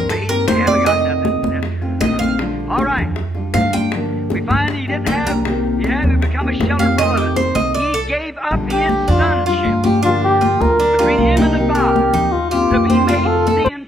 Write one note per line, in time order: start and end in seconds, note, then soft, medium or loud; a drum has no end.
0.00 0.44 G2 loud
0.00 0.11 C4 medium
0.00 0.10 G4 medium
0.09 0.29 A4 medium
0.09 muted nylon-string guitar stroke medium
0.09 high bongo medium
0.09 high conga soft
0.29 0.46 D#3 medium
0.29 0.47 A#3 medium
0.29 0.48 C4 medium
0.29 0.47 G4 medium
0.29 0.48 A#4 loud
0.29 high bongo soft
0.29 high conga soft
0.47 1.38 F2 medium
0.47 0.66 D#3 soft
0.47 0.66 A#3 soft
0.47 0.65 C4 soft
0.47 0.65 G4 medium
0.47 0.67 C5 loud
0.47 high bongo medium
0.47 low bongo medium
0.47 high conga medium
0.66 0.85 D#3 medium
0.66 0.86 A#3 medium
0.66 0.85 C4 medium
0.66 0.85 G4 medium
0.66 0.86 D5 loud
0.66 high bongo soft
0.66 high conga medium
0.84 1.61 C3 medium
0.84 1.61 D#3 medium
0.84 1.62 A3 medium
0.84 1.62 C4 medium
0.84 1.63 F4 medium
0.84 1.59 D#5 loud
0.84 high bongo medium
0.84 high conga soft
1.06 high conga soft
1.25 high bongo medium
1.25 high conga loud
1.43 1.97 F2 loud
1.43 high bongo soft
1.43 high conga loud
1.63 muted nylon-string guitar stroke medium
1.63 high bongo medium
1.63 high conga soft
1.82 1.99 D#3 soft
1.82 2.00 A3 medium
1.82 2.01 C4 medium
1.82 2.00 F4 medium
1.82 high bongo soft
1.82 high conga soft
2.00 2.91 A#1 loud
2.00 2.19 D#3 soft
2.00 2.20 A3 soft
2.00 2.19 C4 soft
2.00 2.18 F4 medium
2.00 2.18 D#5 medium
2.00 high bongo medium
2.00 low bongo medium
2.00 high conga medium
2.19 2.39 D#3 medium
2.19 2.39 A3 medium
2.19 2.39 C4 medium
2.19 2.38 F4 medium
2.19 2.38 F5 loud
2.19 high conga medium
2.39 3.15 D3 medium
2.39 3.17 G3 medium
2.39 3.17 D4 medium
2.39 3.17 F4 medium
2.39 high bongo medium
2.60 high conga soft
2.78 high bongo medium
2.78 high conga loud
2.97 3.50 F2 medium
2.97 high bongo soft
2.97 high conga soft
2.97 low conga medium
3.16 muted nylon-string guitar stroke medium
3.16 high bongo medium
3.16 high conga soft
3.35 3.54 G3 medium
3.35 3.54 D4 medium
3.35 3.54 F4 medium
3.35 high bongo soft
3.35 high conga soft
3.54 4.44 G2 medium
3.54 3.73 D3 medium
3.54 3.73 G3 medium
3.54 3.74 D4 medium
3.54 3.73 F4 soft
3.54 3.73 F5 loud
3.54 high bongo medium
3.54 low bongo medium
3.54 high conga medium
3.73 3.93 G3 medium
3.73 3.93 D4 medium
3.73 3.92 F4 medium
3.73 3.92 G5 loud
3.73 high bongo soft
3.73 high conga medium
3.92 4.68 D3 medium
3.92 4.68 F3 medium
3.92 4.69 A#3 medium
3.92 4.68 D4 medium
3.92 4.69 G4 medium
3.92 high bongo medium
3.92 high conga soft
4.13 high conga soft
4.30 high bongo medium
4.30 high conga medium
4.49 5.03 G2 loud
4.49 high bongo soft
4.49 high conga loud
4.68 muted nylon-string guitar stroke medium
4.68 high bongo medium
4.68 high conga soft
4.88 5.07 F3 medium
4.88 5.07 A#3 medium
4.88 5.07 D4 medium
4.88 5.07 G4 medium
4.88 high bongo soft
4.88 high conga soft
5.07 5.97 C2 loud
5.07 5.26 F3 soft
5.07 5.26 A#3 soft
5.07 5.27 D4 medium
5.07 5.26 G4 medium
5.07 5.26 G5 loud
5.07 high bongo medium
5.07 low bongo medium
5.07 high conga medium
5.27 5.46 F3 medium
5.27 5.46 A#3 medium
5.27 5.46 D4 medium
5.27 5.45 G4 medium
5.27 5.38 A#5 loud
5.27 high conga medium
5.45 6.21 C3 medium
5.45 6.22 D#3 medium
5.45 6.22 A#3 medium
5.45 6.23 C4 medium
5.45 high bongo medium
5.45 high conga soft
5.50 6.22 G4 medium
5.65 high conga soft
5.84 high bongo medium
5.84 high conga loud
6.03 6.56 D#2 loud
6.03 high bongo soft
6.03 high conga soft
6.03 low conga medium
6.22 muted nylon-string guitar stroke medium
6.22 high bongo medium
6.41 6.59 D#3 medium
6.41 6.60 A#3 medium
6.41 6.60 C4 medium
6.41 6.59 G4 medium
6.41 high bongo soft
6.41 high conga soft
6.60 7.50 F2 loud
6.60 6.79 D#3 soft
6.60 6.79 A#3 soft
6.60 6.78 C4 soft
6.60 6.77 G4 medium
6.60 high bongo medium
6.60 low bongo medium
6.60 high conga medium
6.79 6.98 D#3 medium
6.79 6.98 A#3 medium
6.79 6.98 C4 medium
6.79 6.97 G4 medium
6.79 6.98 F5 medium
6.79 high bongo soft
6.79 high conga medium
6.98 7.74 C3 medium
6.98 7.74 D#3 medium
6.98 7.75 A3 medium
6.98 7.75 C4 medium
6.98 7.76 F4 medium
6.98 7.17 D#5 loud
6.98 high bongo medium
6.98 high conga soft
7.17 7.36 G4 medium
7.17 high conga soft
7.36 7.55 C5 medium
7.36 high bongo medium
7.36 high conga medium
7.55 8.09 C2 loud
7.55 7.74 D#5 loud
7.55 high bongo soft
7.55 high conga loud
7.74 7.93 D5 medium
7.94 8.05 A4 loud
8.51 9.04 A#1 loud
8.51 9.26 D3 medium
8.51 9.27 G3 medium
8.51 9.27 D4 medium
8.51 9.27 F4 medium
8.51 high conga soft
8.70 9.07 G4 medium
8.70 9.12 G4 loud
8.70 high conga soft
8.89 high conga loud
9.08 9.62 F2 medium
9.08 9.45 D4 medium
9.08 9.46 F4 medium
9.08 high conga soft
9.08 low conga medium
9.27 muted nylon-string guitar stroke medium
9.27 high conga soft
9.46 9.65 G3 medium
9.46 9.65 D4 medium
9.46 9.65 F4 medium
9.46 9.83 F4 medium
9.46 9.87 F4 medium
9.46 high conga soft
9.65 10.55 G2 loud
9.65 9.84 D3 soft
9.65 9.84 G3 medium
9.65 9.84 D4 medium
9.65 9.83 F4 medium
9.65 high conga medium
9.84 10.04 G3 medium
9.84 10.03 D4 medium
9.84 10.03 F4 medium
9.84 10.03 G4 medium
9.84 high conga medium
10.03 10.79 D3 medium
10.03 10.79 F3 medium
10.03 10.81 A#3 medium
10.03 10.40 D4 loud
10.03 10.80 D4 medium
10.03 10.22 F4 loud
10.03 10.81 G4 medium
10.23 10.63 G4 loud
10.23 high conga soft
10.41 10.79 F4 medium
10.41 high conga medium
10.60 11.14 D2 loud
10.60 11.37 A#4 loud
10.60 high conga loud
10.80 10.98 D4 medium
10.80 muted nylon-string guitar stroke medium
10.80 high conga soft
10.99 11.18 F3 medium
10.99 11.18 A#3 medium
10.99 11.19 D4 loud
10.99 11.18 D4 medium
10.99 11.36 F4 medium
10.99 11.18 G4 medium
10.99 high conga soft
11.18 12.08 C2 loud
11.18 11.37 F3 soft
11.18 11.37 A#3 soft
11.18 11.38 D4 medium
11.18 11.40 F4 loud
11.18 11.37 G4 medium
11.18 high conga medium
11.37 11.57 F3 medium
11.37 11.57 A#3 medium
11.37 11.56 D4 medium
11.37 11.74 D#4 medium
11.37 11.66 D#4 medium
11.37 11.56 G4 medium
11.37 high conga medium
11.56 12.32 C3 medium
11.56 12.32 D#3 medium
11.56 12.33 A#3 medium
11.56 12.34 C4 medium
11.56 12.33 G4 medium
11.56 high conga soft
11.75 12.34 G4 loud
11.75 12.12 A#4 medium
11.75 high conga soft
11.96 high conga loud
12.13 12.67 D#2 medium
12.13 12.51 D#4 medium
12.13 high conga soft
12.13 low conga medium
12.32 12.50 F4 medium
12.32 muted nylon-string guitar stroke medium
12.32 high conga soft
12.51 12.70 D#3 medium
12.51 12.71 A#3 medium
12.51 12.71 C4 medium
12.51 12.89 F4 medium
12.51 12.89 G4 medium
12.51 12.70 G4 medium
12.51 high conga soft
12.71 13.60 F2 loud
12.71 12.90 D#3 soft
12.71 12.90 A#3 soft
12.71 12.90 C4 medium
12.71 12.90 G4 soft
12.71 high conga medium
12.88 13.06 G4 medium
12.88 13.09 G4 medium
12.88 13.08 C5 medium
12.88 high conga medium
12.92 13.09 D#3 medium
12.92 13.10 A#3 medium
12.92 13.09 C4 medium
13.07 13.69 C3 medium
13.07 13.28 F4 loud
13.07 13.46 F4 loud
13.07 high conga soft
13.11 13.69 D#3 medium
13.11 13.69 A3 medium
13.11 13.69 C4 medium
13.11 13.69 F4 medium
13.26 13.64 A4 loud
13.26 high conga soft
13.47 13.69 A4 medium
13.47 high conga loud
13.64 13.69 F2 loud
13.64 13.69 C5 loud
13.64 high conga loud